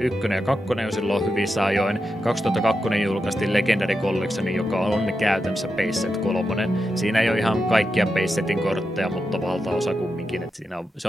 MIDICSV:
0, 0, Header, 1, 2, 480
1, 0, Start_track
1, 0, Tempo, 539084
1, 110, Time_signature, 3, 2, 24, 8
1, 2989, Tempo, 522193
1, 7789, Tempo, 579151
1, 9375, End_track
2, 0, Start_track
2, 0, Title_t, "Nylon-string guitar"
2, 0, Program_c, 0, 24
2, 0, Note_on_c, 0, 55, 60
2, 0, Note_on_c, 0, 64, 60
2, 0, Note_on_c, 0, 67, 59
2, 96, Note_off_c, 0, 64, 0
2, 97, Note_on_c, 0, 43, 69
2, 99, Note_on_c, 0, 71, 91
2, 102, Note_off_c, 0, 55, 0
2, 102, Note_off_c, 0, 67, 0
2, 218, Note_on_c, 0, 59, 55
2, 339, Note_on_c, 0, 55, 54
2, 456, Note_off_c, 0, 59, 0
2, 467, Note_on_c, 0, 59, 57
2, 567, Note_off_c, 0, 55, 0
2, 578, Note_on_c, 0, 55, 52
2, 698, Note_on_c, 0, 57, 55
2, 797, Note_off_c, 0, 71, 0
2, 808, Note_off_c, 0, 55, 0
2, 818, Note_on_c, 0, 55, 58
2, 824, Note_on_c, 0, 69, 97
2, 934, Note_off_c, 0, 59, 0
2, 945, Note_on_c, 0, 59, 57
2, 1057, Note_off_c, 0, 69, 0
2, 1063, Note_off_c, 0, 55, 0
2, 1073, Note_on_c, 0, 55, 57
2, 1074, Note_on_c, 0, 67, 89
2, 1181, Note_off_c, 0, 59, 0
2, 1192, Note_on_c, 0, 59, 56
2, 1314, Note_off_c, 0, 67, 0
2, 1318, Note_on_c, 0, 64, 62
2, 1428, Note_off_c, 0, 59, 0
2, 1431, Note_off_c, 0, 57, 0
2, 1438, Note_on_c, 0, 59, 57
2, 1519, Note_off_c, 0, 43, 0
2, 1561, Note_off_c, 0, 55, 0
2, 1561, Note_off_c, 0, 59, 0
2, 1562, Note_off_c, 0, 64, 0
2, 1564, Note_on_c, 0, 45, 73
2, 1566, Note_on_c, 0, 78, 105
2, 1688, Note_on_c, 0, 60, 56
2, 1804, Note_on_c, 0, 52, 55
2, 1913, Note_off_c, 0, 60, 0
2, 1923, Note_on_c, 0, 60, 63
2, 2028, Note_off_c, 0, 78, 0
2, 2042, Note_off_c, 0, 52, 0
2, 2049, Note_on_c, 0, 76, 98
2, 2053, Note_on_c, 0, 52, 61
2, 2166, Note_off_c, 0, 76, 0
2, 2172, Note_off_c, 0, 52, 0
2, 2176, Note_on_c, 0, 54, 55
2, 2179, Note_on_c, 0, 79, 110
2, 2281, Note_off_c, 0, 54, 0
2, 2284, Note_on_c, 0, 52, 62
2, 2285, Note_off_c, 0, 79, 0
2, 2289, Note_on_c, 0, 78, 108
2, 2399, Note_off_c, 0, 60, 0
2, 2402, Note_off_c, 0, 78, 0
2, 2409, Note_on_c, 0, 60, 60
2, 2416, Note_on_c, 0, 76, 103
2, 2524, Note_off_c, 0, 52, 0
2, 2526, Note_off_c, 0, 76, 0
2, 2529, Note_on_c, 0, 74, 112
2, 2535, Note_on_c, 0, 52, 66
2, 2635, Note_off_c, 0, 60, 0
2, 2646, Note_on_c, 0, 60, 62
2, 2762, Note_on_c, 0, 64, 69
2, 2863, Note_off_c, 0, 74, 0
2, 2870, Note_off_c, 0, 60, 0
2, 2880, Note_on_c, 0, 60, 67
2, 2881, Note_on_c, 0, 71, 104
2, 2955, Note_off_c, 0, 45, 0
2, 2989, Note_off_c, 0, 52, 0
2, 2993, Note_on_c, 0, 48, 84
2, 2994, Note_off_c, 0, 60, 0
2, 2994, Note_off_c, 0, 64, 0
2, 2994, Note_off_c, 0, 71, 0
2, 2996, Note_on_c, 0, 72, 109
2, 3125, Note_on_c, 0, 57, 62
2, 3235, Note_on_c, 0, 60, 65
2, 3355, Note_off_c, 0, 57, 0
2, 3366, Note_on_c, 0, 57, 60
2, 3458, Note_off_c, 0, 72, 0
2, 3475, Note_off_c, 0, 60, 0
2, 3485, Note_on_c, 0, 60, 63
2, 3490, Note_on_c, 0, 74, 106
2, 3601, Note_off_c, 0, 74, 0
2, 3602, Note_on_c, 0, 62, 62
2, 3607, Note_on_c, 0, 72, 105
2, 3713, Note_off_c, 0, 60, 0
2, 3719, Note_on_c, 0, 71, 112
2, 3720, Note_off_c, 0, 72, 0
2, 3724, Note_on_c, 0, 60, 65
2, 3825, Note_off_c, 0, 57, 0
2, 3836, Note_on_c, 0, 57, 68
2, 3944, Note_off_c, 0, 71, 0
2, 3948, Note_off_c, 0, 60, 0
2, 3954, Note_on_c, 0, 69, 108
2, 3959, Note_on_c, 0, 60, 68
2, 4061, Note_off_c, 0, 57, 0
2, 4072, Note_on_c, 0, 57, 69
2, 4193, Note_on_c, 0, 64, 77
2, 4289, Note_off_c, 0, 57, 0
2, 4300, Note_on_c, 0, 57, 67
2, 4308, Note_off_c, 0, 62, 0
2, 4388, Note_off_c, 0, 48, 0
2, 4405, Note_off_c, 0, 69, 0
2, 4421, Note_off_c, 0, 57, 0
2, 4421, Note_off_c, 0, 64, 0
2, 4425, Note_on_c, 0, 76, 112
2, 4426, Note_on_c, 0, 49, 82
2, 4427, Note_off_c, 0, 60, 0
2, 4558, Note_on_c, 0, 69, 73
2, 4678, Note_on_c, 0, 64, 66
2, 4784, Note_off_c, 0, 69, 0
2, 4795, Note_on_c, 0, 69, 66
2, 4882, Note_off_c, 0, 76, 0
2, 4897, Note_off_c, 0, 64, 0
2, 4907, Note_on_c, 0, 64, 73
2, 4907, Note_on_c, 0, 75, 108
2, 5022, Note_off_c, 0, 64, 0
2, 5026, Note_on_c, 0, 66, 61
2, 5139, Note_on_c, 0, 64, 73
2, 5256, Note_on_c, 0, 57, 70
2, 5361, Note_off_c, 0, 75, 0
2, 5378, Note_off_c, 0, 69, 0
2, 5385, Note_on_c, 0, 73, 124
2, 5389, Note_on_c, 0, 69, 74
2, 5487, Note_off_c, 0, 64, 0
2, 5495, Note_off_c, 0, 73, 0
2, 5498, Note_on_c, 0, 64, 66
2, 5618, Note_off_c, 0, 57, 0
2, 5629, Note_on_c, 0, 57, 74
2, 5735, Note_off_c, 0, 69, 0
2, 5746, Note_on_c, 0, 69, 74
2, 5750, Note_off_c, 0, 66, 0
2, 5837, Note_off_c, 0, 49, 0
2, 5856, Note_off_c, 0, 69, 0
2, 5865, Note_off_c, 0, 64, 0
2, 5869, Note_on_c, 0, 69, 111
2, 5870, Note_on_c, 0, 47, 79
2, 5876, Note_off_c, 0, 57, 0
2, 6005, Note_on_c, 0, 54, 67
2, 6118, Note_on_c, 0, 59, 60
2, 6234, Note_off_c, 0, 54, 0
2, 6245, Note_on_c, 0, 54, 66
2, 6348, Note_off_c, 0, 59, 0
2, 6359, Note_on_c, 0, 59, 61
2, 6486, Note_on_c, 0, 61, 59
2, 6571, Note_off_c, 0, 69, 0
2, 6582, Note_off_c, 0, 59, 0
2, 6585, Note_on_c, 0, 68, 101
2, 6593, Note_on_c, 0, 59, 70
2, 6705, Note_off_c, 0, 54, 0
2, 6716, Note_on_c, 0, 54, 60
2, 6819, Note_off_c, 0, 68, 0
2, 6825, Note_off_c, 0, 59, 0
2, 6833, Note_on_c, 0, 66, 105
2, 6836, Note_on_c, 0, 59, 64
2, 6943, Note_off_c, 0, 54, 0
2, 6954, Note_on_c, 0, 54, 64
2, 7072, Note_off_c, 0, 59, 0
2, 7075, Note_on_c, 0, 63, 76
2, 7190, Note_off_c, 0, 61, 0
2, 7193, Note_off_c, 0, 54, 0
2, 7204, Note_on_c, 0, 54, 65
2, 7269, Note_off_c, 0, 47, 0
2, 7285, Note_off_c, 0, 66, 0
2, 7309, Note_off_c, 0, 63, 0
2, 7312, Note_on_c, 0, 73, 108
2, 7314, Note_off_c, 0, 54, 0
2, 7320, Note_on_c, 0, 52, 82
2, 7422, Note_on_c, 0, 68, 63
2, 7544, Note_on_c, 0, 64, 59
2, 7659, Note_off_c, 0, 68, 0
2, 7670, Note_on_c, 0, 68, 60
2, 7773, Note_off_c, 0, 73, 0
2, 7775, Note_off_c, 0, 64, 0
2, 7781, Note_on_c, 0, 71, 94
2, 7786, Note_on_c, 0, 64, 63
2, 7891, Note_off_c, 0, 68, 0
2, 7894, Note_on_c, 0, 66, 56
2, 8004, Note_off_c, 0, 64, 0
2, 8014, Note_on_c, 0, 64, 58
2, 8118, Note_on_c, 0, 56, 56
2, 8227, Note_off_c, 0, 52, 0
2, 8229, Note_off_c, 0, 71, 0
2, 8230, Note_on_c, 0, 49, 72
2, 8233, Note_on_c, 0, 69, 97
2, 8246, Note_off_c, 0, 56, 0
2, 8251, Note_off_c, 0, 66, 0
2, 8253, Note_off_c, 0, 64, 0
2, 8357, Note_on_c, 0, 57, 57
2, 8474, Note_off_c, 0, 69, 0
2, 8477, Note_on_c, 0, 61, 58
2, 8483, Note_on_c, 0, 64, 95
2, 8595, Note_off_c, 0, 57, 0
2, 8605, Note_on_c, 0, 57, 56
2, 8677, Note_off_c, 0, 49, 0
2, 8680, Note_on_c, 0, 47, 69
2, 8693, Note_off_c, 0, 57, 0
2, 8697, Note_on_c, 0, 59, 48
2, 8707, Note_off_c, 0, 61, 0
2, 8710, Note_on_c, 0, 63, 50
2, 8722, Note_off_c, 0, 64, 0
2, 8726, Note_on_c, 0, 68, 104
2, 9200, Note_off_c, 0, 68, 0
2, 9214, Note_on_c, 0, 66, 68
2, 9375, Note_off_c, 0, 47, 0
2, 9375, Note_off_c, 0, 59, 0
2, 9375, Note_off_c, 0, 63, 0
2, 9375, Note_off_c, 0, 66, 0
2, 9375, End_track
0, 0, End_of_file